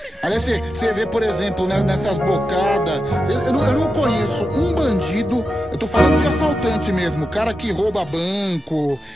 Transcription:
0.33 D#2 A#3 F#4 A#4, triangle
0.42 B3
0.49 A#3
0.80 G#3 F#4 A#4 D#5 F#5
1.05 F#3
1.27 F3 F#4 A#4 D#5 F#5
1.51 F#3
1.73 C#2 G#3 F4 G#4
2.21 C#4 G#4 C#5 F5
2.66 G#4 C#5 F5
3.12 F#1 F#2 F#4 A#4 C#5 F#5
3.36 F4
3.58 G#1 G#2 D#4 G#4 B4 D#5 G#5
3.82 D#4
4.05 A#1 A#2 A#3 F4 A#4 D5 F5
4.29 D4
4.53 D#2 D#3 D#4 F#4
5.00 F#4 A#4 D#5 F#5
5.48 F#4 A#4 D#5 F#5
5.95 D#2 D#3 A#3 D#4 F#4 A#4 D#5 F#5

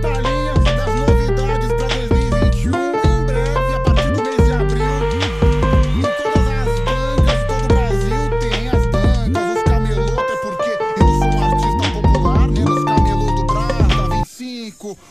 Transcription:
Already playing: D1
0.04 A#4
0.15 closed hi-hat
0.25 F1 C5, clap
0.40 D1
0.56 F1, kick, closed hi-hat
0.66 D5, clap
0.77 C1
0.87 A4, open hi-hat
0.92 F1
0.97 closed hi-hat
1.08 D#1 A#4, kick, closed hi-hat
1.28 G4
1.39 closed hi-hat
1.49 A4
1.70 A#4
1.80 closed hi-hat
1.90 clap
2.11 D#1 A#4, kick
2.21 closed hi-hat
2.32 D#1 D5, closed hi-hat
2.42 D#1, kick
2.52 closed hi-hat
2.63 G2
2.73 F4, closed hi-hat
2.94 A4
3.04 F1, kick, closed hi-hat
3.35 A#4
3.46 closed hi-hat
3.56 C5
3.87 F1, kick, closed hi-hat
3.97 D5, clap
4.08 A2
4.18 A4, closed hi-hat
4.25 closed hi-hat
4.32 closed hi-hat
4.39 G1 A#4, kick, closed hi-hat
4.46 closed hi-hat
4.52 closed hi-hat
4.59 G4
4.70 closed hi-hat
4.80 A4
5.01 A#4
5.11 G2, closed hi-hat
5.21 clap
5.27 G1
5.42 G1 A#4, kick
5.52 closed hi-hat
5.63 G1 C5, closed hi-hat
5.73 G1, kick
5.83 closed hi-hat
5.94 G2
6.04 D5, closed hi-hat
6.25 A4
6.35 D1, kick, closed hi-hat
6.66 A#4
6.77 closed hi-hat
6.87 F1 C5, clap
7.02 D1
7.18 F1, kick, closed hi-hat
7.28 D5, clap
7.39 C1
7.49 A4, open hi-hat
7.54 F1
7.59 closed hi-hat
7.70 D#1 A#4, kick, closed hi-hat
7.90 G4
8.01 closed hi-hat
8.11 A4
8.32 A#4
8.42 closed hi-hat
8.52 clap
8.73 D#1 A#4, kick
8.83 closed hi-hat
8.94 D#1 D5, closed hi-hat
9.04 D#1, kick
9.14 closed hi-hat
9.25 G2
9.35 F4, closed hi-hat
9.56 A4
9.66 F1, kick, closed hi-hat
9.97 A#4
10.08 closed hi-hat
10.18 C5
10.59 D5
10.80 A4
10.96 G3 D4
11.01 G1 F4 A#5, kick, closed hi-hat
11.05 A#4, closed hi-hat
11.14 closed hi-hat
11.22 G5
11.32 closed hi-hat
11.42 A5
11.52 cross-stick
11.63 A#5, closed hi-hat
11.73 G2
11.83 clap, closed hi-hat
11.89 G1
12.04 G1 A#5, kick
12.14 cross-stick, closed hi-hat
12.23 G1 G3 D4 F4 C6
12.27 A#4
12.35 G1, kick
12.56 G2, closed hi-hat
12.62 D3 D4
12.66 F4 D6, closed hi-hat
12.71 C5
12.77 cross-stick
12.87 A5
12.97 D1, kick, closed hi-hat
13.07 closed hi-hat
13.28 A#5, closed hi-hat
13.49 F1 C6, closed hi-hat
13.64 D1
13.70 cross-stick, closed hi-hat
13.80 F1, kick
13.90 D6, clap
14.01 C1
14.11 A5, open hi-hat
14.16 F1

